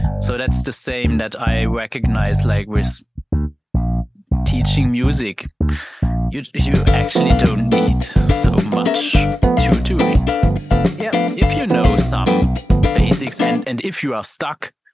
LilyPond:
<<
  \new Staff \with { instrumentName = "Clean electric guitar" } { \time 4/4 \key g \mixolydian \tempo 4 = 106 r1 | r1 | r1 | <d' a' b' f''>16 r8 <d' a' b' f''>16 r8 <d' a' b' g''>16 r8. <d' a' b' f''>16 r8. <d' a' b' f''>16 r16 |
<d' a' b' f''>16 r8 <d' a' b' f''>16 r8 <d' a' b' g''>16 r16 <d' a' b' f''>16 r8 <d' a' b' f''>16 r8 <d' a' b' f''>16 r16 | <d' a' b' f''>16 r8 <d' a' b' f''>16 r8 <d' a' b' g''>16 r8. <d' a' b' f''>16 r8. <d' a' b' f''>16 r16 | }
  \new Staff \with { instrumentName = "Reed electric piano" } { \time 4/4 \key g \mixolydian << { r1 | r1 | r1 | r8 <f a b>16 <a b>16 r8 <f a b>16 r8 <f a b>16 r16 <f a b>16 r16 <f a b>16 <a b>16 r16 |
r8 <f a b>16 r8. <f a b>16 r8 <f a b>16 r16 <f a b>16 r8 <f a b>16 <a b>16 | r8 <f a b>16 r8. <f a b>16 r8 <f a b>16 r16 <f a b>16 r8 <f a b>16 <a b>16 | } \\ { r1 | r1 | r1 | <g, d>8 r2 d8 <g, d>8 r8 |
<g, d>8 r2 <g, d>8 <g, d>8 r8 | <g, d>8 r2 d8 <g, d>8 r8 | } >> }
  \new Staff \with { instrumentName = "Slap bass" } { \clef bass \time 4/4 \key g \mixolydian g,,8 r16 b,,16 r8. d,16 r8 bes,,8 r8 b,,16 fis,,16 | g,,8 r16 b,,16 r8. d,16 r8 bes,,8 r8 b,,16 fis,,16 | g,,8 r16 b,,16 r8. d,16 r8 bes,,8 r8 b,,16 fis,,16 | g,,16 r8 b,,16 b,,8 r16 b,,16 r16 g,,16 r16 f,,16 r4 |
g,,16 r8 b,,16 b,,8 r16 b,,16 r16 g,,16 r16 f,,16 r4 | g,,16 r8 b,,16 b,,8 r16 b,,16 r16 g,,16 r16 f,,16 r4 | }
  \new DrumStaff \with { instrumentName = "Drums" } \drummode { \time 4/4 r4 r4 r4 r4 | r4 r4 r4 r4 | r4 r4 r4 r8. sn16 | <hh bd>16 sn16 hh16 <hh bd>16 sn16 hh16 hh16 hh16 hh16 <hh bd sn>16 <hho bd sn>16 <hh bd>16 sn16 <hh sn>16 hh16 hh16 |
<hh bd>16 sn16 <hh bd>16 hh16 sn16 hh16 hh16 <hh bd>16 hh16 <bd sn>16 hho16 <hh bd sn>16 sn16 <hh sn>16 hh16 <hh sn>16 | <hh bd>16 <hh sn>16 hh16 <hh bd>16 sn16 hh16 hh16 hh16 hh16 <hh bd sn>16 <hho bd sn>16 <hh bd>16 sn16 <hh sn>16 hh16 hh16 | }
>>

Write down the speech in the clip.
So that's the same that I recognize like with teaching music. You you actually don't need so much tutoring. Yeah. If you know some basics and and if you are stuck,